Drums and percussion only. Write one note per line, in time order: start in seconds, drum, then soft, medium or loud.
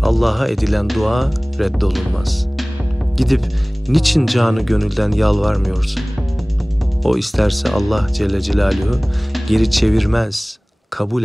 0.05 kick loud
0.05 closed hi-hat medium
0.16 closed hi-hat medium
0.26 closed hi-hat medium
0.37 closed hi-hat medium
0.48 closed hi-hat medium
0.58 kick loud
0.58 closed hi-hat medium
0.69 closed hi-hat medium
0.90 snare loud
0.90 closed hi-hat medium
1.00 closed hi-hat medium
1.21 kick medium
1.21 closed hi-hat medium
1.32 closed hi-hat medium
1.43 closed hi-hat medium
1.53 closed hi-hat medium
1.64 closed hi-hat soft
1.74 kick loud
1.95 snare medium
2.06 kick loud
2.27 kick loud
2.59 snare loud
2.80 kick medium
3.01 kick loud
3.22 kick loud
3.43 kick loud
3.43 closed hi-hat medium
3.50 closed hi-hat medium
3.57 closed hi-hat medium
3.64 closed hi-hat medium
3.75 closed hi-hat medium
3.86 closed hi-hat medium
3.96 kick loud
3.96 closed hi-hat medium
4.07 closed hi-hat medium
4.28 snare loud
4.28 closed hi-hat medium
4.38 closed hi-hat medium
4.59 kick medium
4.59 closed hi-hat medium
4.70 closed hi-hat medium
4.81 closed hi-hat medium
4.91 closed hi-hat medium
5.02 closed hi-hat soft
5.12 kick loud
5.12 closed hi-hat medium
5.23 closed hi-hat medium
5.33 closed hi-hat medium
5.44 kick medium
5.44 closed hi-hat medium
5.55 closed hi-hat medium
5.65 kick loud
5.65 closed hi-hat medium
5.76 closed hi-hat medium
5.97 snare loud
5.97 closed hi-hat medium
6.07 closed hi-hat medium
6.18 kick medium
6.29 closed hi-hat medium
6.39 kick loud
6.39 closed hi-hat medium
6.50 closed hi-hat medium
6.60 kick loud
6.60 closed hi-hat medium
6.71 closed hi-hat soft
6.81 kick loud
6.81 closed hi-hat medium
6.92 closed hi-hat medium
7.02 closed hi-hat medium
7.13 closed hi-hat medium
7.24 closed hi-hat medium
7.34 kick loud
7.34 closed hi-hat medium
7.45 closed hi-hat medium
7.66 snare loud
7.66 closed hi-hat medium
7.76 closed hi-hat medium
7.97 kick loud
7.97 closed hi-hat medium
8.08 closed hi-hat medium
8.19 closed hi-hat medium
8.29 closed hi-hat medium
8.40 closed hi-hat soft
8.50 kick loud
8.50 closed hi-hat medium
8.61 closed hi-hat medium
8.71 snare loud
8.71 closed hi-hat medium
8.82 kick loud
8.82 closed hi-hat medium
8.93 closed hi-hat medium
9.03 kick loud
9.03 closed hi-hat medium
9.14 closed hi-hat medium
9.19 closed hi-hat medium
9.24 closed hi-hat medium
9.29 closed hi-hat soft
9.35 snare loud
9.35 closed hi-hat medium
9.45 closed hi-hat medium
9.56 kick medium
9.66 closed hi-hat medium
9.77 kick loud
9.77 closed hi-hat medium
9.88 closed hi-hat medium
9.98 kick loud
9.98 closed hi-hat soft
10.05 closed hi-hat medium
10.12 closed hi-hat medium
10.19 closed hi-hat medium
10.26 closed hi-hat medium
10.30 closed hi-hat soft
10.33 closed hi-hat medium
10.40 closed hi-hat medium
10.51 closed hi-hat medium
10.62 closed hi-hat medium
10.72 closed hi-hat medium
10.82 closed hi-hat medium
11.04 closed hi-hat medium